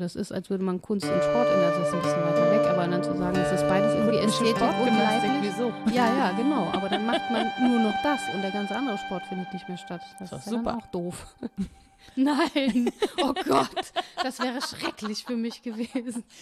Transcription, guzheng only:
1.02 D3
2.03 D3
2.36 A#3
2.64 D4
3.34 D3
4.56 G3
4.93 D4
5.28 G4
5.96 G3
6.02 D4
6.06 G4

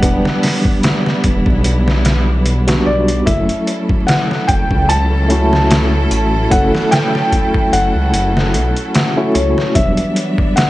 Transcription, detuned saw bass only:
0.03 E1
1.24 E1
1.46 B1
2.87 B1
3.27 F#1
4.49 F#1
4.71 C#2
6.11 A1
6.52 F#1
7.73 F#1
7.95 C#2
8.14 F#1
8.55 B1
9.35 C#2
9.76 E1

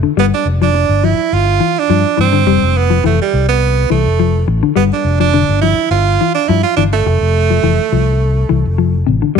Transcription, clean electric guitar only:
0.03 D3
0.17 G3
0.62 F3
0.75 muted clean electric guitar stroke
1.04 F3
1.60 E3
1.90 F3
2.17 E3
2.32 D3
2.47 G3
2.90 F3
3.04 E3
3.90 E3
4.20 F3
4.48 muted clean electric guitar stroke
4.63 D3
4.76 G3
5.20 F3
5.34 D3
5.63 F3
6.21 E3
6.49 F3
6.78 E3
6.93 muted clean electric guitar stroke
7.06 muted clean electric guitar stroke
7.50 F3
7.63 E3
7.92 F3
8.49 E3
8.78 F3
9.07 C3
9.22 D3
9.35 G3

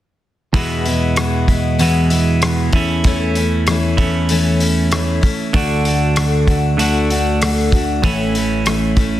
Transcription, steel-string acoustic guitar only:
0.54 E2 B2 E3 G#3 B3 E4
0.85 E3 G#3 B3 E4
1.17 E3 G#3 B3 E4
1.48 E3 G#3 B3 E4
1.79 E2 B2 E3 G#3 B3 E4
2.10 E3 G#3 B3 E4
2.43 E3 G#3 B3 E4
2.73 A3 C#4 E4
3.05 E3 A3 C#4 E4
3.36 A3 C#4 E4
3.67 E3 A3 C#4 E4
3.98 A3 C#4 E4
4.30 E3 A3 C#4 E4
4.59 A3 C#4 E4
4.92 E3 A3 C#4 E4
5.21 A3 C#4 E4
5.53 D3 A3 D4 F#4
5.85 A3 D4 F#4
6.16 D3 A3 D4 F#4
6.48 A3 D4 F#4
6.79 D3 A3 D4 F#4
7.11 A3 D4 F#4
7.41 D3 A3 D4 F#4
7.72 A3 D4 F#4
8.03 A2 E3 A3 C#4 E4
8.35 A3 C#4 E4
8.65 E3 A3 C#4 E4
8.97 A3 C#4 E4

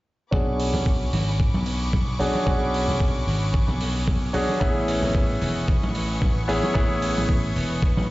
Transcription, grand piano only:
0.31 C#4 D4 F#4 G#4
2.19 C#4 D4 F#4 G#4
2.46 C#4 D4 F#4 G#4
4.33 C#4 D4 F#4 G#4
4.60 B3 C#4 E4 G#4
6.48 B3 C#4 E4 G#4
6.74 B3 C#4 E4 G#4

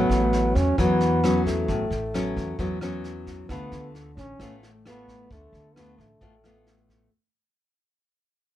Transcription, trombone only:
Already playing: B3
0.56 C#4
0.78 B3
1.46 A3
3.50 B3
4.17 C#4
4.88 B3
5.32 A3
5.75 B3
6.00 A3

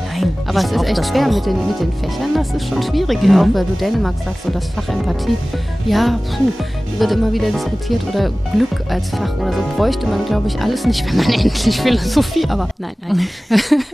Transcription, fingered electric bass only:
0.11 muted fingered electric bass stroke
0.23 F#1
0.49 F#2
0.63 F#2
0.76 F#1
1.02 F#2
1.16 muted fingered electric bass stroke
1.29 F#1
1.55 F#2
1.82 B1
2.08 B2
2.35 B1
2.61 B2
2.76 B2
2.88 B1
3.15 B2
3.29 muted fingered electric bass stroke
3.41 B1
3.68 E1
3.94 E2
4.20 E1
4.35 muted fingered electric bass stroke
4.47 E2
4.73 E1
4.88 E1
5.00 E2
5.27 E1
5.53 E2
5.80 E1
6.07 G#1
6.33 G#2
6.60 G#1
6.86 G#2
7.01 G#2
7.13 G#1
7.39 G#2
7.54 muted fingered electric bass stroke
7.66 G#1
7.93 F#2
8.19 F#1
8.45 F#2
8.60 muted fingered electric bass stroke
8.72 F#1
8.98 F#2
9.13 F#2
9.25 F#1
9.51 F#2
9.66 muted fingered electric bass stroke
9.78 F#1
10.04 F#2
10.31 B1
10.58 B2
10.85 B1
11.11 B2
11.25 B2
11.37 B1
11.64 B2
11.78 muted fingered electric bass stroke
11.90 B1
12.17 E1
12.44 E2

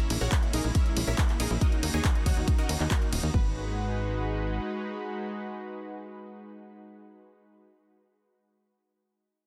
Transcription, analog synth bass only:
0.10 A#1
0.21 A#1
0.54 A#1
0.64 A#1
0.97 A#1
1.07 A#1
1.40 A#1
1.51 A#1
1.83 D#2
1.94 D#2
2.26 D#2
2.37 D#2
2.69 D#2
2.80 D#2
3.13 D#1
3.23 D#2
3.34 G#1

